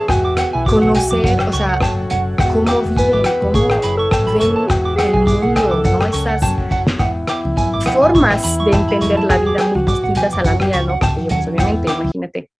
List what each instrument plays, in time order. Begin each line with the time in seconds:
Already playing: nylon-string guitar E4
0.08 fingered electric bass E1, nylon-string guitar E2, alto saxophone F#4, transistor combo organ G#4 E5 F#5, clean electric guitar G#5, kick, cross-stick, low agogo, shekere
0.25 clean electric guitar D6
0.37 nylon-string guitar B3, clean electric guitar F#5, cross-stick, closed hi-hat, low agogo, shekere
0.53 fingered electric bass B1, alto saxophone E4, clean electric guitar G#5
0.66 alto saxophone F#4, clean electric guitar D6, kick, shekere
0.82 fingered electric bass B1, clean electric guitar F#5, high conga
0.95 nylon-string guitar E2, clean electric guitar G#5, closed hi-hat, low conga, low agogo, shekere
1.11 fingered electric bass E1, clean electric guitar D6, high conga
1.23 fingered electric bass F#1, nylon-string guitar F#2, transistor combo organ A4 C#5, clean electric guitar F#5, kick, shekere
1.39 cross-stick, low agogo
1.52 fingered electric bass C#2, clean electric guitar C#6, closed hi-hat, shekere
1.69 clean electric guitar F#5
1.81 fingered electric bass F#1, nylon-string guitar F#3 C#4, clean electric guitar A5, kick, cross-stick, low agogo, shekere
2.10 fingered electric bass F#1, clean electric guitar F#5, closed hi-hat, low conga
2.38 fingered electric bass E1, nylon-string guitar E2 E3, transistor combo organ G#4 E5, clean electric guitar F#5, kick, cross-stick, low agogo, shekere
2.42 nylon-string guitar G#3 B3 F#4
2.67 clean electric guitar D6, cross-stick, closed hi-hat, low agogo, shekere
2.71 nylon-string guitar F#4
2.85 fingered electric bass E1
2.97 nylon-string guitar B3, alto saxophone B4, clean electric guitar G#5, kick, shekere
3.13 fingered electric bass G#1, clean electric guitar D6, high conga
3.24 clean electric guitar F#5, cross-stick, closed hi-hat, low agogo, shekere
3.42 fingered electric bass E1, high conga
3.54 fingered electric bass A1, nylon-string guitar A2, alto saxophone G#4, transistor combo organ B4 C#5 E5, clean electric guitar C#6, kick, shekere
3.70 cross-stick, low agogo
3.82 fingered electric bass F#1, nylon-string guitar E4, clean electric guitar B5, closed hi-hat, shekere
3.97 alto saxophone A4, clean electric guitar C#6
4.11 fingered electric bass A1, nylon-string guitar E3 C#4, clean electric guitar A5, kick, cross-stick, low agogo, shekere
4.27 clean electric guitar B5
4.40 fingered electric bass F#1, clean electric guitar C#6, closed hi-hat, low conga
4.56 clean electric guitar A5
4.67 fingered electric bass E1, nylon-string guitar E2, alto saxophone F#4, transistor combo organ G#4 E5 F#5, muted clean electric guitar stroke, kick, cross-stick, low agogo, shekere
4.85 clean electric guitar D6
4.96 nylon-string guitar E4, alto saxophone G#4, clean electric guitar F#5, cross-stick, closed hi-hat, low agogo, shekere
5.13 fingered electric bass B1, clean electric guitar G#5, kick
5.27 nylon-string guitar G#3 E4, clean electric guitar D6, kick, shekere
5.42 fingered electric bass B1, clean electric guitar F#5, high conga
5.55 alto saxophone A4, clean electric guitar G#5, cross-stick, closed hi-hat, low conga, low agogo, shekere
5.71 fingered electric bass C#2, clean electric guitar D6, high conga
5.84 fingered electric bass F#1, nylon-string guitar F#2, transistor combo organ A4 C#5, clean electric guitar F#5, kick, shekere
6.01 cross-stick, low agogo
6.13 fingered electric bass C#2, nylon-string guitar C#4, clean electric guitar C#6, closed hi-hat, shekere
6.29 clean electric guitar F#5
6.42 fingered electric bass F#1, nylon-string guitar F#3 C#4, clean electric guitar A5, kick, low conga, low agogo, shekere
6.58 kick
6.71 fingered electric bass F#1, clean electric guitar F#5, kick, low conga, shekere
6.87 snare
6.99 fingered electric bass E1, nylon-string guitar E2 B3, alto saxophone E4, clean electric guitar F#5, kick, cross-stick, low agogo, shekere
7.27 clean electric guitar D6, cross-stick, closed hi-hat, low agogo, shekere
7.45 fingered electric bass C#2, high conga
7.57 nylon-string guitar F#2, clean electric guitar G#5, kick, shekere
7.74 fingered electric bass G#1, clean electric guitar D6
7.86 nylon-string guitar G#2, clean electric guitar F#5, cross-stick, closed hi-hat, high conga, low conga, low agogo, shekere
8.02 fingered electric bass G#1, clean electric guitar G#5, shekere
8.14 fingered electric bass A1, nylon-string guitar A2 E3 B3 C#4, alto saxophone E4, clean electric guitar C#6, kick, shekere
8.31 cross-stick, low agogo, shekere
8.43 fingered electric bass E2, clean electric guitar B5, closed hi-hat, shekere
8.60 clean electric guitar C#6
8.72 fingered electric bass E2, nylon-string guitar G#2, clean electric guitar A5, kick, cross-stick, low agogo, shekere
8.88 clean electric guitar B5, high conga, shekere
9.01 fingered electric bass F1, nylon-string guitar F#2, clean electric guitar C#6, closed hi-hat, high conga, low conga, shekere
9.17 clean electric guitar A5, high conga
9.30 fingered electric bass E1, nylon-string guitar E2 F#4, alto saxophone G#4, clean electric guitar G#5, kick, cross-stick, low agogo, shekere
9.47 clean electric guitar D6
9.58 clean electric guitar G#5, cross-stick, closed hi-hat, low agogo, shekere
9.75 fingered electric bass C#2, alto saxophone F#4, muted clean electric guitar stroke, high conga
9.87 nylon-string guitar G#3, clean electric guitar D6, kick, shekere
10.04 fingered electric bass G#1, clean electric guitar F#5
10.15 nylon-string guitar E3 B3, clean electric guitar G#5, closed hi-hat, high conga, low conga, low agogo, shekere
10.33 fingered electric bass F1, clean electric guitar D6, shekere
10.44 fingered electric bass F#1, nylon-string guitar F#2 F#4, clean electric guitar F#5, kick, shekere
10.60 cross-stick, low agogo, shekere
10.73 fingered electric bass C#2, clean electric guitar C#6, closed hi-hat, shekere
10.90 clean electric guitar F#5
11.01 fingered electric bass C#2, nylon-string guitar A3, clean electric guitar A5, kick, cross-stick, low agogo, shekere
11.19 high conga, shekere
11.29 fingered electric bass D#2, nylon-string guitar F#3 C#4, clean electric guitar F#5, closed hi-hat, high conga, low conga, shekere
11.47 high conga
11.58 fingered electric bass E1, nylon-string guitar E2 B3, alto saxophone E4, clean electric guitar F#5, kick, cross-stick, low agogo, shekere
11.87 clean electric guitar D6, cross-stick, closed hi-hat, low agogo, shekere
12.04 fingered electric bass C#2, high conga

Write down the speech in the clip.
conocer, o sea, cómo viven, cómo ven el mundo, ¿no? Esas formas de entender la vida muy distintas a la mía, ¿no? Porque yo, pues obviamente, imagínate,